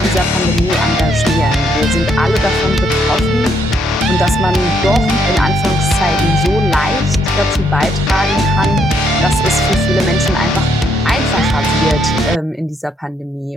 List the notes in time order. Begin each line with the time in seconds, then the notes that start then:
0.04 G#1 G#2, snare
0.15 D1 D2 A2 D3, kick, crash
0.43 D1 D2 A2
0.58 kick
0.70 D1 D2 A2 D3, crash
0.74 F5
0.97 D1 D2 A2, kick
1.15 D#5
1.25 D1 D2 A2, snare, crash
1.29 A5
1.51 D1 D2 A2 D3 F5, kick
1.80 D1 D2 A2 C5, crash
2.08 D1 D2 A2 A4, kick
2.35 D1 D2 A2 D3 A4, kick, crash
2.63 D1 D2 A2
2.78 kick
2.90 D1 D2 A2 D3, crash
3.18 D1 D2 A2, kick
3.44 D1 D2 A2, snare, crash
3.72 D1 D2 A2 D3, kick
3.99 D1 D2 A2 A5, crash
4.27 D1 D2 A2, kick
4.54 G1 G2 D3 G3 G5, kick, crash
4.82 G1 G2 D3 F5
4.96 kick
5.08 G1 G2 D3 G3 G5, crash
5.25 F5
5.35 G1 G2 D3 G5, kick
5.63 G1 G2 D3, snare, crash
5.91 G1 G2 D3 G3, kick
6.17 G1 G2 D3, crash
6.45 G1 G2 D3, kick
6.72 G1 G2 D3 G3, kick, crash
6.99 G1 G2 D3
7.14 kick
7.26 G1 G2 D3 G3, crash
7.54 G1 G2 D3, kick
7.80 G1 G2 D3, snare, crash
8.07 G1 G2 D3 G3, kick
8.12 G5
8.25 A5
8.35 G1 G2 D3, snare
8.62 C2 G2 D3, mid tom
8.78 floor tom
8.83 G5
8.90 D1 D2 A2 D3 A3 F#4, kick, crash
9.07 F5
9.18 D1 D2 A2 A5
9.33 kick
9.45 D1 D2 A2 D3 F5, crash
9.73 D1 D2 A2 D5, kick
10.00 D1 D2 A2 D5, snare, crash
10.25 D1 D2 A2 D3 A3 F#4, kick
10.54 D1 D2 A2 D3 A3 F#4, crash
10.82 D1 D2 A2, kick
11.09 D1 D2 A2 D3 A3 F#4, kick, crash
11.36 D1 D2 A2 C5 A5
11.50 kick
11.63 D1 D2 A2 D3 C5 A5, crash
11.90 D1 D2 A2 C5 A5, kick
12.17 D1 D2 A2 A4 F5, snare, crash